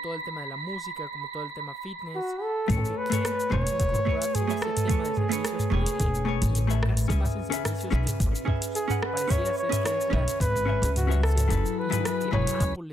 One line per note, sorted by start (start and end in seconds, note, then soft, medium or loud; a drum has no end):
0.00 2.65 C#4 medium
0.00 2.66 G#4 medium
0.00 2.67 B4 medium
0.00 2.68 E5 medium
0.00 1.60 B5 medium
2.15 2.44 F#4 medium
2.43 2.99 A4 loud
2.68 2.81 A1 loud
2.68 3.07 A3 medium
2.68 3.08 G#4 medium
2.68 3.08 B4 medium
2.68 3.09 C#5 medium
2.68 kick loud
2.68 closed hi-hat soft
2.68 mid tom medium
2.68 shaker medium
2.85 shaker soft
2.98 3.52 B4 loud
3.10 3.48 A3 medium
3.10 3.49 G#4 medium
3.10 3.49 B4 medium
3.10 3.50 C#5 loud
3.10 closed hi-hat medium
3.10 mid tom medium
3.10 shaker medium
3.25 cross-stick medium
3.25 closed hi-hat soft
3.25 shaker medium
3.40 shaker soft
3.50 3.64 E1 loud
3.50 4.03 A3 medium
3.50 4.04 G#4 medium
3.50 4.04 B4 medium
3.50 4.05 C#5 loud
3.50 4.37 C#5 loud
3.50 mid tom medium
3.67 closed hi-hat medium
3.67 shaker medium
3.80 3.91 E1 medium
3.80 kick loud
3.80 closed hi-hat soft
3.80 shaker medium
3.94 mid tom medium
3.94 shaker soft
4.05 4.45 A3 medium
4.05 4.45 G#4 medium
4.05 4.46 B4 medium
4.05 4.47 C#5 medium
4.05 kick medium
4.22 closed hi-hat medium
4.22 shaker medium
4.35 4.63 G#4 loud
4.35 closed hi-hat soft
4.35 mid tom medium
4.35 shaker soft
4.47 4.86 A3 medium
4.47 4.86 G#4 medium
4.47 4.87 B4 medium
4.47 4.87 E5 loud
4.47 shaker soft
4.62 5.19 A4 loud
4.62 cross-stick medium
4.77 closed hi-hat medium
4.77 mid tom medium
4.77 shaker medium
4.87 5.27 A3 medium
4.87 5.28 G#4 medium
4.87 5.28 B4 medium
4.87 5.29 C#5 medium
4.87 kick loud
4.87 closed hi-hat soft
4.87 shaker medium
5.05 shaker soft
5.17 5.73 G#4 loud
5.17 mid tom medium
5.29 5.68 A3 medium
5.29 5.69 G#4 medium
5.29 5.69 B4 medium
5.29 5.70 C#5 loud
5.29 closed hi-hat medium
5.29 shaker medium
5.45 cross-stick medium
5.45 closed hi-hat soft
5.45 shaker medium
5.59 mid tom medium
5.59 shaker soft
5.70 5.84 E1 medium
5.70 6.23 A3 loud
5.70 6.24 G#4 medium
5.70 6.52 G#4 loud
5.70 6.24 B4 medium
5.70 6.25 C#5 loud
5.86 closed hi-hat medium
5.86 shaker medium
6.00 6.37 E1 medium
6.00 kick loud
6.00 closed hi-hat soft
6.00 mid tom medium
6.00 shaker medium
6.15 shaker soft
6.25 6.65 A3 medium
6.25 6.65 G#4 medium
6.25 6.66 B4 medium
6.25 6.66 C#5 medium
6.42 7.06 A1 medium
6.42 closed hi-hat medium
6.42 mid tom medium
6.42 shaker medium
6.55 closed hi-hat soft
6.55 shaker medium
6.67 7.06 A3 medium
6.67 7.06 G#4 medium
6.67 7.07 B4 medium
6.67 7.08 E5 loud
6.67 shaker soft
6.83 cross-stick medium
6.83 mid tom medium
6.97 closed hi-hat medium
6.97 shaker medium
7.08 7.21 C#2 loud
7.08 7.47 C#4 medium
7.08 7.48 G#4 medium
7.08 7.49 B4 medium
7.08 7.49 E5 loud
7.08 kick loud
7.08 closed hi-hat soft
7.08 shaker medium
7.25 mid tom medium
7.25 shaker soft
7.50 7.88 C#4 loud
7.50 7.89 G#4 medium
7.50 7.90 B4 medium
7.50 7.90 E5 loud
7.50 closed hi-hat medium
7.50 shaker medium
7.65 cross-stick medium
7.65 closed hi-hat soft
7.65 mid tom medium
7.65 shaker medium
7.80 shaker soft
7.90 8.04 B1 loud
7.90 8.43 C#4 loud
7.90 8.44 G#4 medium
7.90 8.45 B4 medium
7.90 8.45 E5 loud
8.07 closed hi-hat medium
8.07 mid tom medium
8.07 shaker medium
8.20 8.32 G#1 medium
8.20 kick loud
8.20 closed hi-hat soft
8.20 shaker medium
8.35 shaker soft
8.45 8.85 C#4 medium
8.45 8.85 G#4 medium
8.45 8.86 B4 medium
8.45 8.87 E5 medium
8.45 kick medium
8.45 mid tom medium
8.62 closed hi-hat medium
8.62 shaker medium
8.75 9.05 G#4 loud
8.75 closed hi-hat soft
8.75 shaker medium
8.88 9.26 C#4 loud
8.88 9.27 G#4 medium
8.88 9.27 B4 medium
8.88 9.28 F#5 loud
8.88 mid tom medium
8.88 shaker soft
9.02 9.32 B4 loud
9.02 cross-stick medium
9.17 closed hi-hat medium
9.17 shaker medium
9.27 9.67 C#4 medium
9.27 9.68 G#4 medium
9.27 9.68 B4 medium
9.27 9.58 C#5 loud
9.27 9.69 E5 loud
9.27 kick loud
9.27 closed hi-hat soft
9.27 mid tom medium
9.27 shaker medium
9.46 shaker soft
9.58 9.84 C#5 loud
9.69 10.08 C#4 medium
9.69 10.09 G#4 medium
9.69 10.09 B4 medium
9.69 10.10 E5 loud
9.69 closed hi-hat medium
9.69 mid tom medium
9.69 shaker medium
9.85 10.11 C#5 loud
9.85 cross-stick medium
9.85 closed hi-hat soft
9.85 shaker medium
10.01 shaker soft
10.10 10.24 B1 loud
10.10 10.63 C#4 loud
10.10 10.64 G#4 medium
10.10 10.65 B4 medium
10.10 10.39 C#5 loud
10.10 10.65 E5 loud
10.10 mid tom medium
10.28 closed hi-hat medium
10.28 shaker medium
10.40 10.78 G#1 loud
10.40 10.92 B4 loud
10.40 kick loud
10.40 closed hi-hat soft
10.40 shaker medium
10.56 mid tom medium
10.56 shaker soft
10.65 11.05 C#4 medium
10.65 11.06 G#4 medium
10.65 11.06 B4 medium
10.65 11.07 E5 medium
10.82 11.46 C#2 medium
10.82 closed hi-hat medium
10.82 shaker medium
10.96 11.22 F#4 medium
10.96 closed hi-hat soft
10.96 mid tom medium
10.96 shaker soft
11.07 11.46 C#4 medium
11.07 11.46 G#4 medium
11.07 11.47 B4 medium
11.07 11.48 E5 medium
11.11 shaker soft
11.23 11.81 A4 loud
11.23 cross-stick medium
11.38 closed hi-hat medium
11.38 mid tom medium
11.38 shaker medium
11.48 11.62 F#1 loud
11.48 11.88 F#3 medium
11.48 11.88 E4 medium
11.48 11.88 G#4 medium
11.48 11.89 A4 medium
11.48 11.89 B4 medium
11.48 12.76 B5 medium
11.48 kick loud
11.48 closed hi-hat soft
11.48 mid tom medium
11.48 shaker medium
11.66 shaker soft
11.79 12.06 B4 medium
11.90 12.29 F#3 loud
11.90 12.29 E4 loud
11.90 12.29 G#4 medium
11.90 12.30 B4 loud
11.90 closed hi-hat medium
11.90 mid tom medium
11.90 shaker medium
12.05 12.32 B4 medium
12.05 cross-stick medium
12.05 closed hi-hat soft
12.05 shaker medium
12.21 shaker soft
12.31 12.44 E1 loud
12.31 12.76 F#3 medium
12.31 12.76 E4 medium
12.31 12.76 G#4 medium
12.31 12.76 B4 loud
12.31 12.76 C#5 loud
12.31 mid tom medium
12.47 closed hi-hat medium
12.47 shaker medium
12.60 12.72 C#2 medium
12.60 kick loud
12.60 closed hi-hat soft
12.60 shaker medium